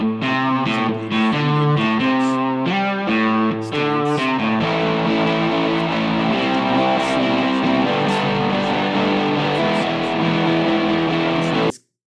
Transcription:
overdriven electric guitar
0.01 A2
0.22 C3
0.66 A2
0.89 A2
1.11 A2
1.32 D3
1.77 A2
2.00 C3
2.66 G3
3.07 A2
3.52 A2
3.72 D3
4.17 C3
4.39 A2
4.60 A2 E3 A3 C#4
4.65 E4
5.06 E3 A3 C#4
5.10 E4
5.25 C#4 E4
5.29 A3
5.47 A2 E3 A3 C#4
5.52 E4
5.67 C#4 E4
5.71 A3
5.88 E3 A3 C#4
5.92 E4
6.31 C3 G3 C4
6.36 E4
6.74 C3 G3 C4
6.79 E4
6.97 C4 E4
7.01 G3
7.18 C3 G3 C4
7.23 E4
7.40 C4 E4
7.45 G3
7.62 C3 G3 C4
7.67 E4
7.85 G2 D3 G3 B3 D4
8.07 G2 D3 G3 B3 D4
8.50 D3 G3 B3
8.55 D4
8.72 G3 B3 D4
8.93 G2 D3 G3 B3
8.98 D4
9.15 B3 D4
9.20 G3
9.36 D3 G3 B3
9.40 D4
9.58 G#3 B3 E4
9.63 E3
9.79 E3 G#3 B3
9.84 E4
10.20 E3 G#3 B3
10.25 E4
10.44 B3 E4
10.48 G#3
10.66 E3 G#3 B3 E4
10.85 B3 E4
10.90 G#3
11.08 E3 G#3 B3
11.13 E4
11.51 A2 E3 A3 C#4 E4

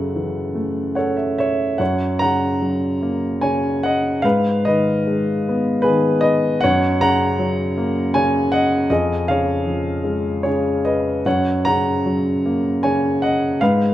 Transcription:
grand piano
Already playing: F#2 C#3 A4 F#5
0.15 E3
0.55 A3
0.95 A4 C#5 F#5
1.17 E5
1.38 C#5 E5
1.78 F#2 C#5 F#5
2.19 C#3 F#5 A#5
2.62 F#3
3.03 A#3
3.41 C#3 C#5 G#5
3.83 D#5 F#5
4.22 G#2 B4 F5
4.65 D#3 B4 D#5
5.07 G#3
5.49 B3
5.82 G#4 B4
5.86 D#3
6.21 B4 D#5
6.61 F#2 C#5 F#5
7.01 C#3 F#5 A#5
7.39 F#3
7.77 A#3
8.14 C#3 C#5 G#5
8.52 D#5 F#5
8.90 F2 G#4 D#5
9.28 C#3 C#5 F5
9.66 F3
10.04 G#3
10.43 C#3 G#4 C#5
10.85 B4 D#5
11.26 F#2 C#5 F#5
11.65 C#3 F#5 A#5
12.06 F#3
12.46 A#3
12.83 C#3 C#5 G#5
13.22 D#5 F#5
13.61 G#2 B4 F5

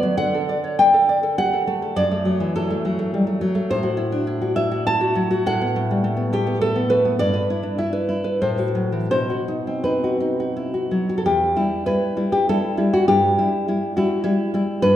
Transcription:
nylon-string guitar
Already playing: D3 A3 B3 D5
0.03 F#3
0.17 D3 F#5
0.34 A4
0.49 D5
0.64 C#5
0.79 D5 G5
0.94 A4
1.09 D5
1.23 A4
1.38 G4 F#5
1.53 A4
1.67 A3
1.82 A4
1.96 F#2 D5
2.11 A3
2.25 F#3
2.40 E3
2.56 F#3 A4
2.70 A3
2.85 F#3
2.99 A3
3.14 G3
3.27 A3
3.41 F#3
3.55 A3
3.70 A2 C5
3.83 F#4
3.97 E4
4.12 D4
4.27 E4
4.42 F#4
4.56 E4 E5
4.72 F#4
4.87 E4 A5
5.01 F#4
5.15 F#3
5.31 F#4
5.46 A2 F#5
5.61 B3
5.76 A3
5.91 G3
6.04 A3
6.17 B3
6.33 A3 G4
6.47 B3
6.61 A3 A4
6.76 B3
6.90 A3 B4
7.05 B3
7.19 G2 D5
7.34 B4
7.50 E4
7.63 D4
7.78 E4 E5
7.93 B4
8.09 E4
8.24 B4
8.42 A2 C5
8.59 F#4
8.75 F#3
8.92 E3
9.11 B2 C5
9.30 F#4
9.48 D#4
9.67 C4
9.84 D#4 B4
10.04 F#4
10.20 D#4
10.40 F#4
10.57 E4
10.74 F#4
10.91 F#3
11.09 F#4
11.18 A4
11.26 E2 G4
11.56 G3 E4
11.86 G3 E4 B4
12.17 G3 E4
12.32 G4
12.49 G3 E4 A4
12.77 G3 E4
12.94 F#4
13.08 G2 G4
13.39 G3 E4
13.68 G3 E4
13.97 G3 E4 F#4
14.24 G3 E4
14.54 G3 E4
14.82 G2 B4

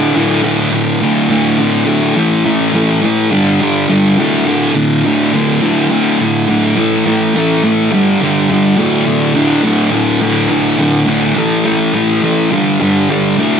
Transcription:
distorted electric guitar
Already playing: D2 A2 D3
0.14 D2 A2 D3
0.43 D2 A2 D3
0.71 D2 A2 D3
1.01 D2 A2 D3
1.29 D2 A2 D3
1.58 D2 A2 D3
1.86 D2 A2 D3
2.16 A2 E3 A3
2.45 A2 E3 A3
2.73 A2 E3 A3
3.02 A2 E3 A3
3.31 G2 D3 G3
3.60 G2 D3 G3
3.89 G2 D3 G3
4.18 D2 A2 D3
4.46 D2 A2 D3
4.74 D2 A2 D3
5.04 D2 A2 D3
5.33 D2 A2 D3
5.62 D2 A2 D3
5.91 D2 A2 D3
6.20 D2 A2 D3
6.48 D2 A2 D3
6.77 A2 E3 A3
7.05 A2 E3 A3
7.34 A2 E3 A3
7.63 A2 E3 A3
7.91 G2 D3 G3
8.21 G2 D3 G3
8.49 G2 D3 G3
8.77 D2 A2 D3
9.05 D2 A2 D3
9.34 D2 A2 D3
9.63 D2 A2 D3
9.91 D2 A2 D3
10.21 D2 A2 D3
10.49 D2 A2 D3
10.78 D2 A2 D3
11.06 D2 A2 D3
11.35 A2 E3 A3
11.64 A2 E3 A3
11.93 A2 E3 A3
12.22 A2 E3 A3
12.51 G2 D3 G3
12.80 G2 D3 G3
13.09 G2 D3 G3
13.38 D2 A2 D3

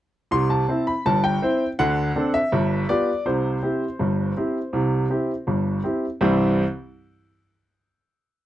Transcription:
grand piano
0.31 C2 C3 C6
0.50 A5
0.69 C4 E4 C5
0.87 B5
1.06 G1 G2 A5
1.24 G5
1.42 C4 E4 C5
1.79 D2 D3 F#5
2.16 C4 D4 A4
2.34 E5
2.52 G1 G2
2.89 B3 F4 G4 D5
3.26 C2 C3 C5
3.63 C4 E4 G4
3.99 G1 G2
4.37 C4 E4 G4
4.73 C2 C3
5.10 C4 E4 G4
5.47 G1 G2
5.84 C4 E4 G4
6.21 C2 G2 E3 G3 C4 E4

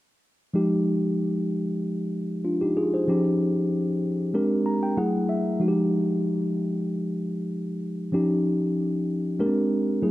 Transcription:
tine electric piano
0.54 F3 G#3 D#4 G4
2.45 D4 F4
2.61 D#4 G4
2.77 F4 G#4
2.94 G#4 C5
3.08 F3 C#4 D#4 G4
4.34 G#3 C4 D4 G4 A#4
4.66 A#5
4.83 G5
4.97 F#3 A3 E4 G#4 F#5
5.29 E5
5.60 F3 G#3 D#4 F#4
5.68 G4
8.12 F3 C#4 D#4 G4
9.39 G#3 A#3 D4 G4 A#4
9.46 C4
10.02 F#3 A3 E4 G#4

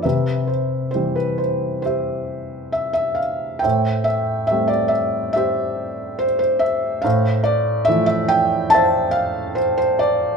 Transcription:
felt piano
0.02 C3 G4 B4 E5
0.47 C5
0.91 G3 C5
0.95 E3 C4
1.16 B4
1.38 C5
1.82 G4 C5 E5
2.72 E5
2.93 E5
3.15 F5
3.59 C5 E5 G5
3.64 A2
4.04 E5
4.47 A3 E5
4.51 G3 C4
4.68 D5
4.88 E5
5.33 G4 C5 E5
6.19 C5
6.39 C5
6.59 E5
7.02 A2 C5 F5
7.44 D5
7.85 F3 E5
7.89 E3 A3
8.06 E5
8.28 G5
8.70 E5 A5
8.74 C5
9.11 F5
9.55 C5
9.78 C5
9.99 D5

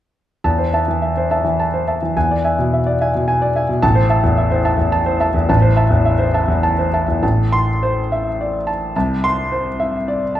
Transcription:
grand piano
0.44 E2 A5
0.58 C5
0.73 E5 A5
0.88 E3
1.02 E5
1.17 C5
1.31 E5 A5
1.44 E3
1.60 A5
1.74 C5
1.88 E5 A5
2.02 E3
2.17 E2 G#5
2.31 D5
2.44 E5 G#5
2.59 B2
2.73 E5
2.87 D5
3.01 E5 G#5
3.15 B2
3.28 G#5
3.42 D5
3.56 E5 G#5
3.69 B2
3.82 A1 A5
3.95 C5
4.10 E5 A5
4.24 E2
4.37 E5
4.51 C5
4.65 E5 A5
4.78 E2
4.92 A5
5.06 C5
5.20 E5 A5
5.34 E2
5.49 A1 A5
5.62 C5
5.76 E5 A5
5.90 E2
6.05 E5
6.19 C5
6.34 E5 A5
6.48 E2
6.63 A5
6.79 C5
6.93 E5 A5
7.08 E2
7.23 A1 A5
7.52 C6
7.83 C5
8.12 E5
8.41 D5
8.67 A5
8.96 C2 A5
9.24 C6
9.52 C5
9.80 E5
10.08 D5
10.35 A5

